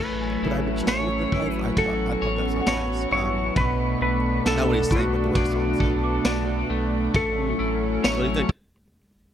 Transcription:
0.00 0.37 A1 loud
0.00 3.52 F#3 medium
0.00 1.75 A3 medium
0.00 3.59 A3 medium
0.00 3.52 C#4 medium
0.00 0.42 E4 medium
0.00 0.88 B4 medium
0.00 0.39 C#5 soft
0.00 0.87 C#5 medium
0.21 3.71 G#5 medium
0.42 0.82 A1 medium
0.42 1.31 E4 medium
0.87 1.27 A1 medium
0.87 2.21 C#5 medium
0.87 1.54 C#5 loud
0.87 snare loud
0.87 ride medium
0.87 tambourine medium
1.32 1.72 A1 medium
1.32 3.10 E4 medium
1.32 kick medium
1.54 1.80 B4 loud
1.76 2.16 A1 loud
1.76 7.10 B3 medium
1.76 2.67 F#4 medium
1.76 2.70 A4 medium
1.76 kick medium
1.76 ride medium
2.22 2.61 A1 loud
2.22 3.65 C#5 medium
2.61 3.97 F#5 medium
2.66 3.06 A1 loud
2.66 4.46 F#4 medium
2.66 3.11 C#5 loud
2.66 3.99 A5 soft
2.66 snare loud
2.66 ride medium
2.66 tambourine medium
2.71 4.02 B5 medium
3.11 3.51 A1 medium
3.11 3.65 E4 medium
3.11 3.57 C#5 loud
3.56 3.96 B1 loud
3.56 7.14 B2 medium
3.56 8.52 A3 medium
3.56 7.11 D4 medium
3.56 3.99 B4 medium
3.56 kick loud
3.56 ride medium
3.60 7.10 C#6 medium
4.01 4.40 B1 loud
4.01 4.90 A3 medium
4.01 4.43 B4 medium
4.45 4.85 B1 medium
4.45 5.80 A4 medium
4.45 4.93 A4 medium
4.45 snare loud
4.45 ride medium
4.45 tambourine medium
4.91 5.30 B1 medium
4.91 6.70 A3 medium
4.91 6.66 F#4 medium
4.91 kick medium
5.35 5.75 B1 medium
5.35 6.24 D4 medium
5.35 kick medium
5.35 ride medium
5.80 6.20 B1 loud
5.80 8.52 A4 medium
5.80 kick medium
6.04 7.55 D6 medium
6.25 6.64 B1 loud
6.25 7.23 D4 medium
6.25 snare loud
6.25 ride medium
6.25 tambourine medium
6.70 7.09 B1 loud
6.70 7.14 A3 medium
7.14 7.54 A1 loud
7.14 8.52 F#3 medium
7.14 8.52 A3 medium
7.14 8.52 C#4 medium
7.14 8.07 A4 medium
7.14 kick loud
7.14 ride medium
7.59 7.99 A1 loud
7.59 8.48 E4 medium
8.04 8.44 A1 medium
8.04 8.52 C#5 medium
8.04 snare loud
8.04 ride medium
8.04 tambourine medium

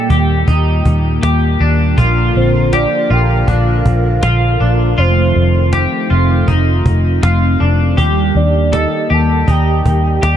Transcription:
0.00 1.94 A#2 medium
0.00 1.94 G3 medium
0.00 4.94 A#3 medium
0.00 1.94 G4 medium
0.00 1.23 G5 medium
0.10 0.43 D#2 medium
0.10 0.48 G4 medium
0.10 cajon bass medium
0.48 0.81 D#2 loud
0.48 1.23 D#4 medium
0.48 cajon bass medium
0.85 1.19 D#2 medium
0.85 cajon bass medium
1.23 1.56 D#2 medium
1.23 1.60 G4 medium
1.23 cajon slap loud
1.60 1.93 D#2 medium
1.60 1.98 D4 medium
1.60 cajon slap soft
1.98 2.31 A#1 loud
1.98 4.95 D3 medium
1.98 7.94 F3 medium
1.98 2.72 F4 medium
1.98 7.94 F4 medium
1.98 4.95 A#4 medium
1.98 cajon bass loud
2.35 2.85 A#1 medium
2.35 2.75 C5 medium
2.35 cajon slap soft
2.73 3.10 G4 medium
2.73 3.12 D5 medium
2.73 cajon slap medium
3.10 3.43 A#1 medium
3.10 3.48 F4 medium
3.10 3.50 G5 loud
3.10 cajon slap soft
3.48 3.81 A#1 medium
3.48 4.23 D4 medium
3.48 4.23 F5 loud
3.48 cajon bass medium
3.86 4.19 A#1 medium
3.86 cajon bass medium
4.23 4.56 A#1 loud
4.23 4.60 F4 medium
4.23 5.00 F5 loud
4.23 cajon slap loud
4.60 4.94 A#1 medium
4.60 4.98 D4 medium
4.60 cajon slap soft
4.98 5.31 F1 loud
4.98 7.96 D#3 medium
4.98 7.96 A3 medium
4.98 7.95 C4 medium
4.98 5.72 F4 medium
4.98 5.73 C5 medium
4.98 cajon slap soft
5.36 5.85 F1 medium
5.36 cajon slap soft
5.73 6.10 G4 medium
5.73 cajon slap medium
6.10 6.44 F1 medium
6.10 6.48 F4 medium
6.10 cajon slap soft
6.48 6.81 F1 medium
6.48 7.23 D#4 medium
6.48 cajon bass medium
6.86 7.19 F1 medium
6.86 cajon bass medium
7.23 7.56 F1 loud
7.23 7.60 F4 medium
7.23 cajon slap loud
7.60 7.94 F1 medium
7.60 7.98 D4 medium
7.60 cajon slap soft
7.97 8.31 D#2 medium
7.97 10.36 D#3 medium
7.97 10.36 G3 medium
7.97 10.36 A#3 medium
7.97 8.72 G4 medium
7.97 10.36 G4 medium
7.97 cajon bass medium
8.35 8.85 D#2 medium
8.35 8.76 D5 medium
8.35 cajon slap soft
8.73 9.10 A4 medium
8.73 9.13 D#5 medium
8.73 cajon slap medium
9.10 9.44 D#2 medium
9.10 9.48 G4 medium
9.10 9.52 A5 loud
9.10 cajon slap soft
9.48 9.81 D#2 medium
9.48 10.23 D#4 medium
9.48 10.24 G5 loud
9.48 cajon bass medium
9.86 10.19 D#2 medium
9.86 cajon bass medium
10.22 10.36 D#2 loud
10.22 10.36 G4 medium
10.22 10.36 G5 loud
10.22 cajon slap loud

